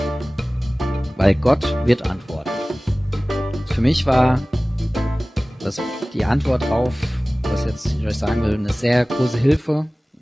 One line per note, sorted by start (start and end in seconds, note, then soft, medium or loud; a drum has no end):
0.00 0.35 D2 medium
0.00 0.14 D4 medium
0.00 0.14 F4 medium
0.00 0.15 F4 medium
0.00 0.14 A4 medium
0.00 0.15 A4 medium
0.00 0.14 D5 loud
0.00 0.15 D5 loud
0.20 0.30 D2 medium
0.20 0.30 A2 medium
0.20 closed hi-hat soft
0.20 high bongo medium
0.38 0.78 B1 loud
0.38 kick loud
0.38 cross-stick loud
0.38 closed hi-hat loud
0.62 0.71 D2 medium
0.62 0.71 A2 soft
0.62 closed hi-hat medium
0.79 1.03 C2 medium
0.79 0.92 A3 medium
0.79 0.97 D4 medium
0.79 0.92 D4 medium
0.79 0.97 F4 medium
0.79 0.98 F4 medium
0.79 0.92 F4 medium
0.79 0.97 A4 medium
0.79 0.98 A4 medium
0.79 0.98 D5 medium
0.79 closed hi-hat medium
1.04 1.13 D2 medium
1.04 1.13 A2 medium
1.04 1.11 A4 soft
1.04 1.11 D5 soft
1.04 closed hi-hat soft
1.21 1.61 D2 loud
1.21 kick medium
1.21 closed hi-hat medium
1.21 high bongo medium
1.46 1.54 D2 medium
1.46 1.54 A2 medium
1.46 closed hi-hat soft
1.62 1.87 D2 medium
1.62 1.74 A3 medium
1.62 1.80 D4 loud
1.62 1.75 D4 medium
1.62 1.80 F4 medium
1.62 1.81 F4 medium
1.62 1.75 F4 medium
1.62 1.80 A4 loud
1.62 1.81 A4 medium
1.62 1.81 D5 medium
1.62 1.81 D5 loud
1.62 cross-stick medium
1.62 closed hi-hat medium
1.62 high bongo medium
1.88 closed hi-hat soft
1.88 high bongo medium
2.04 kick loud
2.04 cross-stick loud
2.04 closed hi-hat medium
2.28 2.37 D2 medium
2.28 2.37 A2 medium
2.28 muted clean electric guitar stroke soft
2.28 closed hi-hat soft
2.28 high bongo medium
2.45 2.57 A3 medium
2.45 2.63 D4 medium
2.45 2.58 D4 medium
2.45 2.63 F4 medium
2.45 2.64 F4 medium
2.45 2.58 F4 medium
2.45 2.63 A4 medium
2.45 2.64 A4 medium
2.45 2.64 D5 loud
2.45 2.64 D5 medium
2.45 open hi-hat medium
2.45 low bongo medium
2.70 2.79 D2 medium
2.70 2.79 A2 medium
2.70 high bongo medium
2.87 3.67 G1 medium
2.87 kick loud
2.87 closed hi-hat medium
2.87 high bongo medium
3.12 3.20 G2 medium
3.12 3.20 D3 medium
3.12 cross-stick medium
3.12 closed hi-hat medium
3.28 3.41 B3 medium
3.28 3.46 D4 medium
3.28 3.41 D4 medium
3.28 3.46 G4 medium
3.28 3.47 G4 medium
3.28 3.41 G4 medium
3.28 3.47 B4 medium
3.28 3.47 D5 medium
3.28 closed hi-hat medium
3.53 3.62 G2 medium
3.53 3.62 D3 medium
3.53 closed hi-hat soft
3.53 high bongo medium
3.70 4.10 F1 medium
3.70 kick loud
3.70 cross-stick loud
3.70 closed hi-hat loud
3.94 4.03 G2 medium
3.94 4.03 D3 medium
3.94 closed hi-hat medium
4.12 4.36 G1 loud
4.12 4.24 B3 medium
4.12 4.29 D4 medium
4.12 4.24 D4 medium
4.12 4.29 G4 medium
4.12 4.30 G4 medium
4.12 4.24 G4 medium
4.12 4.30 B4 medium
4.12 4.30 D5 loud
4.12 closed hi-hat medium
4.36 4.45 G2 medium
4.36 4.45 D3 medium
4.36 4.43 B4 soft
4.36 4.43 D5 soft
4.36 closed hi-hat soft
4.53 4.93 A1 medium
4.53 kick medium
4.53 closed hi-hat medium
4.53 high bongo medium
4.78 4.87 A2 medium
4.78 4.87 E3 medium
4.78 closed hi-hat soft
4.94 5.19 A1 medium
4.94 5.07 A3 medium
4.94 5.12 C4 loud
4.94 5.13 C4 medium
4.94 5.07 C4 medium
4.94 5.12 E4 medium
4.94 5.13 E4 medium
4.94 5.07 E4 medium
4.94 5.12 A4 medium
4.94 5.14 A4 medium
4.94 5.13 C5 loud
4.94 cross-stick medium
4.94 closed hi-hat medium
4.94 high bongo soft
5.20 closed hi-hat soft
5.20 high bongo medium
5.36 kick loud
5.36 cross-stick loud
5.36 closed hi-hat medium
5.60 5.69 A2 medium
5.60 5.69 E3 medium
5.60 muted clean electric guitar stroke soft
5.60 closed hi-hat medium
5.60 high bongo soft
5.78 5.90 A3 medium
5.78 5.95 C4 loud
5.78 5.96 C4 medium
5.78 5.90 C4 medium
5.78 5.95 E4 loud
5.78 5.96 E4 medium
5.78 5.90 E4 medium
5.78 5.96 A4 medium
5.78 5.96 C5 loud
5.78 open hi-hat medium
5.78 low bongo medium
6.02 closed hi-hat soft
6.02 high bongo medium
6.20 6.99 D2 medium
6.20 kick loud
6.20 closed hi-hat medium
6.20 high bongo medium
6.44 6.52 D2 medium
6.44 6.52 A2 medium
6.44 cross-stick medium
6.44 closed hi-hat medium
6.61 6.73 A3 medium
6.61 6.78 D4 medium
6.61 6.73 D4 medium
6.61 6.78 F4 medium
6.61 6.79 F4 medium
6.61 6.73 F4 medium
6.61 6.79 A4 medium
6.61 6.79 A4 loud
6.61 6.79 D5 loud
6.61 closed hi-hat medium
6.85 6.94 D2 medium
6.85 6.94 A2 medium
6.85 high bongo medium
7.02 7.42 B1 medium
7.02 kick medium
7.02 cross-stick loud
7.02 closed hi-hat loud
7.26 7.35 D2 medium
7.26 7.35 A2 medium
7.26 closed hi-hat medium
7.44 7.68 C2 medium
7.44 7.56 A3 medium
7.44 7.61 D4 medium
7.44 7.56 D4 medium
7.44 7.61 F4 medium
7.44 7.62 F4 medium
7.44 7.56 F4 medium
7.44 7.62 A4 medium
7.44 7.62 A4 loud
7.44 7.62 D5 loud
7.44 7.63 D5 medium
7.44 closed hi-hat medium
7.68 7.77 D2 medium
7.68 7.77 A2 medium
7.68 7.75 A4 soft
7.68 7.75 D5 soft
7.68 closed hi-hat soft
7.85 8.25 D2 medium
7.85 kick medium
7.85 closed hi-hat medium
7.85 high bongo medium
8.10 8.18 D2 medium
8.10 8.18 A2 medium
8.10 closed hi-hat medium
8.27 8.51 D2 medium
8.27 8.38 A3 medium
8.27 8.44 D4 loud
8.27 8.39 D4 medium
8.27 8.44 F4 medium
8.27 8.45 F4 medium
8.27 8.39 F4 medium
8.27 8.45 A4 medium
8.27 8.45 D5 loud
8.27 8.46 D5 medium
8.27 cross-stick medium
8.27 closed hi-hat medium
8.27 high bongo soft
8.52 high bongo medium
8.68 kick loud
8.68 cross-stick loud
8.68 closed hi-hat medium
8.92 9.01 D2 medium
8.92 9.01 A2 medium
8.92 muted clean electric guitar stroke medium
8.92 closed hi-hat medium
8.92 high bongo soft
9.10 9.22 A3 medium
9.10 9.27 D4 loud
9.10 9.22 D4 medium
9.10 9.28 F4 medium
9.10 9.27 F4 medium
9.10 9.22 F4 medium
9.10 9.28 A4 medium
9.10 9.28 D5 loud
9.10 9.28 D5 medium
9.10 open hi-hat medium
9.10 low bongo medium
9.34 9.43 D2 medium
9.34 9.43 A2 medium
9.34 closed hi-hat soft
9.34 high bongo medium
9.51 9.57 G1 loud
9.51 kick loud
9.51 closed hi-hat loud
9.51 high bongo medium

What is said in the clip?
Weil Gott wird antworten. Für mich war was die Antwort drauf, was jetzt ich euch sagen will, eine sehr große Hilfe,